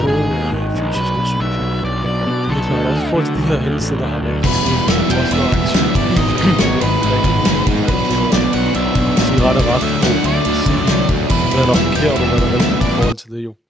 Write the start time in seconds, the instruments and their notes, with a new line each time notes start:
Already playing: clean electric guitar G#2 D#3 G#3 B3 D#4
0.07 picked electric bass G#1, lead electric guitar G#4
0.30 picked electric bass D#2, clean electric guitar G#3 B3 D#4
0.52 picked electric bass G#1, clean electric guitar D#3 G#3 B3 D#4
0.74 picked electric bass A#1, clean electric guitar G#3 B3 D#4
0.95 picked electric bass B1, clean electric guitar B2 F#3 B3 D4, lead electric guitar B4
1.17 picked electric bass B1, clean electric guitar F#3 B3 D4
1.38 picked electric bass B1, clean electric guitar B2 F#3 B3 D4, lead electric guitar E5
1.61 picked electric bass B1
1.83 picked electric bass B1, lead electric guitar D5
2.03 picked electric bass B1, clean electric guitar F#3 B3 D4, lead electric guitar D5
2.26 clean electric guitar B2 F#3 B3 D4, picked electric bass B2
2.47 picked electric bass B1, clean electric guitar F#3 B3 D4, lead electric guitar A4
2.69 picked electric bass D2, clean electric guitar D3 F#3 A3 D4
2.91 clean electric guitar F#3 A3 D4
3.12 clean electric guitar D3 F#3 A3 D4, picked electric bass D3
3.35 picked electric bass C2
3.57 picked electric bass D2
3.78 picked electric bass A1, clean electric guitar F#3 A3 D4
4.00 picked electric bass D2, clean electric guitar D3 F#3 A3 D4
4.22 picked electric bass D2, clean electric guitar F#3 A3 D4
4.44 picked electric bass E1, overdriven electric guitar E3 G3 B3 E4, lead electric guitar B4, kick, crash
4.65 picked electric bass E1, overdriven electric guitar G3 B3 E4, ride
4.87 picked electric bass E1, overdriven electric guitar E3 G3 B3 E4, lead electric guitar E5, snare, ride
5.09 picked electric bass E1, overdriven electric guitar E3 G3 B3 E4, lead electric guitar G5, ride
5.30 picked electric bass E1, overdriven electric guitar E3 G3 B3 E4, lead electric guitar E5, ride
5.52 picked electric bass E1, overdriven electric guitar E3 G3 B3 E4, kick, ride
5.73 picked electric bass D2, overdriven electric guitar E3 G3 B3 E4, lead electric guitar E5, snare, ride
5.94 picked electric bass G1, overdriven electric guitar G3 B3 E4, lead electric guitar D5, kick, ride
6.16 picked electric bass G#1, overdriven electric guitar G#2 D#3 G#3 B3 D#4, lead electric guitar D#5, kick, ride
6.37 picked electric bass G#1, overdriven electric guitar G#3 B3 D#4, lead electric guitar D#5, ride
6.58 picked electric bass G#1, overdriven electric guitar D#3 G#3 B3 D#4, lead electric guitar C#5, snare, ride
6.80 picked electric bass G#1, overdriven electric guitar G#2 D#3 G#3 B3 D#4, lead electric guitar B4, ride
7.03 picked electric bass G#1, overdriven electric guitar D#3 G#3 B3 D#4, ride
7.24 picked electric bass G#1, overdriven electric guitar G#2 D#3 G#3 B3 D#4, kick, ride
7.45 picked electric bass F#1, overdriven electric guitar D#3 G#3 B3 D#4, snare, ride
7.66 picked electric bass G#2, overdriven electric guitar G#3 B3 D#4, kick, ride
7.88 picked electric bass B1, overdriven electric guitar B2 F#3 B3 D4, lead electric guitar B4, kick, ride
8.10 picked electric bass B1, overdriven electric guitar F#3 B3 D4, snare, ride
8.31 picked electric bass B1, overdriven electric guitar B2 F#3 B3 D4, lead electric guitar D5, snare, ride
8.52 picked electric bass B1, overdriven electric guitar B2 F#3 B3 D4, lead electric guitar F#5, ride
8.73 picked electric bass B1, overdriven electric guitar B2 F#3 B3 D4, lead electric guitar E5, ride
8.94 picked electric bass B1, overdriven electric guitar B2 F#3 B3 D4, kick, ride
9.16 picked electric bass A1, overdriven electric guitar B2 F#3 B3 D4, lead electric guitar E5, snare, ride
9.37 picked electric bass C2, overdriven electric guitar F#3 B3 D4, lead electric guitar D5, kick, ride
9.58 picked electric bass D2, overdriven electric guitar D3 F#3 A3 D4, lead electric guitar D5, kick, ride
9.80 picked electric bass D2, overdriven electric guitar F#3 A3 D4, lead electric guitar E5, ride
10.01 picked electric bass D2, overdriven electric guitar D3 F#3 A3 D4, lead electric guitar F#5, snare, ride
10.23 picked electric bass D2, overdriven electric guitar D3 F#3 A3 D4, lead electric guitar D5, ride
10.44 picked electric bass D2, overdriven electric guitar D3 F#3 A3 D4, ride
10.66 picked electric bass D2, overdriven electric guitar D3 F#3 A3 D4, kick, ride
10.86 picked electric bass C2, overdriven electric guitar D3 F#3 A3 D4, snare, ride
11.08 picked electric bass D2, overdriven electric guitar F#3 A3 D4, kick, ride
11.29 picked electric bass E1, overdriven electric guitar E3 G3 B3 E4, lead electric guitar B4, kick, crash
11.51 picked electric bass E1, overdriven electric guitar G3 B3 E4, ride
11.73 picked electric bass E1, overdriven electric guitar E3 G3 B3 E4, lead electric guitar E5, snare, ride
11.95 picked electric bass E1, overdriven electric guitar E3 G3 B3 E4, lead electric guitar G5, ride
12.16 picked electric bass E1, overdriven electric guitar E3 G3 B3 E4, lead electric guitar E5, ride
12.38 picked electric bass E1, overdriven electric guitar E3 G3 B3 E4, kick, ride
12.59 picked electric bass D2, overdriven electric guitar E3 G3 B3 E4, lead electric guitar E5, snare, ride
12.80 picked electric bass A1, overdriven electric guitar G3 B3 E4, lead electric guitar D5, kick, ride
13.01 picked electric bass G#1, overdriven electric guitar G#2 D#3 G#3 B3 D#4, lead electric guitar D#5, kick, ride